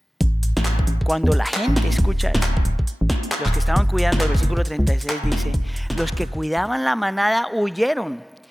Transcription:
0.21 0.53 A1 medium
0.21 kick loud
0.21 closed hi-hat medium
0.43 open hi-hat loud
0.57 0.85 A1 medium
0.57 snare medium
0.57 closed hi-hat medium
0.65 clap loud
0.65 closed hi-hat medium
0.79 kick loud
0.87 0.99 A1 medium
0.87 open hi-hat medium
1.01 kick medium
1.10 closed hi-hat medium
1.23 1.30 E2 loud
1.32 kick loud
1.32 open hi-hat loud
1.46 closed hi-hat medium
1.54 clap loud
1.68 1.96 A1 medium
1.76 snare medium
1.76 open hi-hat medium
1.98 2.31 D1 medium
1.98 kick loud
1.98 closed hi-hat medium
2.21 open hi-hat loud
2.34 2.63 D1 medium
2.34 snare medium
2.34 closed hi-hat medium
2.43 clap loud
2.43 closed hi-hat medium
2.57 kick loud
2.65 2.77 D1 medium
2.65 open hi-hat medium
2.79 kick medium
2.87 closed hi-hat medium
3.01 3.08 A1 loud
3.10 kick loud
3.10 snare medium
3.10 open hi-hat loud
3.23 closed hi-hat medium
3.32 clap loud
3.46 3.74 D1 medium
3.46 clap medium
3.54 open hi-hat medium
3.76 4.09 F#1 loud
3.76 kick loud
3.76 closed hi-hat medium
3.98 open hi-hat loud
4.12 4.41 F#1 medium
4.12 snare medium
4.12 closed hi-hat medium
4.21 clap loud
4.21 closed hi-hat medium
4.34 kick loud
4.43 4.54 F#1 medium
4.43 open hi-hat medium
4.57 kick medium
4.65 closed hi-hat medium
4.79 4.86 C#2 loud
4.87 kick loud
4.87 open hi-hat loud
5.01 closed hi-hat medium
5.09 clap loud
5.23 5.52 E1 medium
5.32 snare medium
5.32 open hi-hat medium
5.54 5.86 E1 medium
5.54 kick loud
5.54 closed hi-hat medium
5.76 open hi-hat loud
5.90 6.18 E1 medium
5.90 snare medium
5.90 closed hi-hat medium
5.98 clap loud
5.98 closed hi-hat medium
6.12 kick loud
6.21 6.32 E1 medium
6.21 open hi-hat medium
6.34 kick medium
6.43 closed hi-hat medium
6.57 6.64 B1 loud
6.65 kick loud
6.65 snare medium
6.65 open hi-hat loud
6.79 closed hi-hat medium
6.87 clap loud
7.01 7.08 E2 medium
7.01 clap medium
7.09 open hi-hat medium

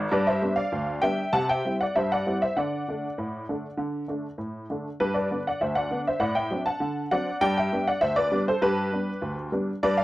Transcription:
0.12 0.38 G2 loud
0.12 0.27 B4 medium
0.12 0.28 D5 medium
0.27 0.56 C5 medium
0.27 0.52 E5 medium
0.42 0.59 G3 medium
0.42 0.59 B3 medium
0.42 0.60 D4 medium
0.56 1.00 D5 medium
0.56 1.00 F5 medium
0.72 0.99 D2 medium
1.02 1.20 G3 medium
1.02 1.20 B3 medium
1.02 1.19 D4 medium
1.02 1.32 E5 medium
1.02 1.32 G5 loud
1.33 1.59 C3 medium
1.33 1.48 F#5 medium
1.33 1.49 A5 loud
1.49 1.79 E5 medium
1.49 1.74 G5 loud
1.65 1.82 G3 soft
1.65 1.82 C4 medium
1.65 1.82 E4 soft
1.81 1.96 D5 medium
1.81 1.96 F#5 medium
1.96 2.22 G2 medium
1.96 2.10 C5 medium
1.96 2.11 E5 medium
2.12 2.40 D5 medium
2.12 2.40 F#5 medium
2.27 2.43 G3 medium
2.27 2.43 C4 soft
2.27 2.43 E4 medium
2.42 2.56 C5 medium
2.42 2.57 E5 medium
2.57 2.82 D3 medium
2.57 4.36 D5 medium
2.57 4.03 F#5 medium
2.88 3.04 D3 soft
2.88 3.05 A3 soft
2.88 3.05 D4 medium
3.18 3.44 A2 medium
3.49 3.65 D3 soft
3.49 3.65 A3 soft
3.49 3.65 D4 soft
3.77 4.03 D3 medium
4.08 4.25 D3 soft
4.08 4.25 A3 soft
4.08 4.26 D4 soft
4.38 4.64 A2 medium
4.70 4.87 D3 medium
4.70 4.87 A3 soft
4.70 4.87 D4 soft
5.00 5.26 G2 medium
5.00 5.15 G4 medium
5.00 5.15 B4 medium
5.14 5.44 B4 medium
5.14 5.39 D5 medium
5.31 5.47 D3 soft
5.31 5.47 B3 soft
5.31 5.48 D4 soft
5.47 5.61 D5 medium
5.47 5.62 F#5 medium
5.61 5.87 D2 medium
5.61 5.76 C5 medium
5.61 5.76 E5 medium
5.75 6.05 D5 medium
5.75 6.00 F#5 medium
5.91 6.07 D3 soft
5.91 6.08 B3 soft
5.91 6.09 D4 medium
6.07 6.21 C5 medium
6.07 6.22 E5 medium
6.20 6.46 A2 medium
6.20 6.35 D5 medium
6.20 6.36 F#5 medium
6.35 6.64 E5 medium
6.35 6.60 G5 medium
6.51 6.67 F#3 soft
6.51 6.68 C4 soft
6.51 6.68 D4 soft
6.66 7.09 F#5 medium
6.66 7.02 A5 medium
6.80 7.06 D3 medium
7.11 7.28 F#3 medium
7.11 7.28 C4 medium
7.11 7.29 D4 medium
7.11 7.40 D5 medium
7.11 7.40 F#5 loud
7.41 7.67 G2 loud
7.41 7.56 D5 medium
7.41 7.56 G5 loud
7.58 7.86 E5 medium
7.58 7.86 G5 medium
7.73 7.89 G3 medium
7.73 7.89 B3 soft
7.73 7.90 D4 medium
7.88 8.02 D5 medium
7.88 8.03 F#5 medium
8.01 8.27 D2 medium
8.01 8.16 C5 medium
8.01 8.17 E5 loud
8.16 8.45 B4 medium
8.16 8.41 D5 loud
8.32 8.48 G3 medium
8.32 8.49 B3 medium
8.32 8.48 D4 medium
8.48 8.62 A4 medium
8.48 8.63 C5 medium
8.62 8.88 G2 medium
8.62 9.49 G4 medium
8.62 9.35 B4 loud
8.92 9.09 G3 soft
8.92 9.09 B3 soft
8.92 9.10 D4 medium
9.22 9.48 D2 medium
9.52 9.69 G3 medium
9.52 9.69 B3 medium
9.52 9.70 D4 medium
9.83 10.04 G2 medium
9.83 9.98 B4 medium
9.83 9.98 D5 loud
9.97 10.04 D5 medium
9.97 10.04 F5 loud

